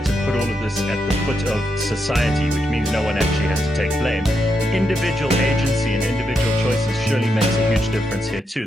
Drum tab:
CC |------|------|------|x-----|
HH |xxxxxx|xxxxxx|xxxxxx|-xxxxx|
SD |---o--|---o--|---o--|---o--|
BD |o--o--|o--o--|o-----|o---o-|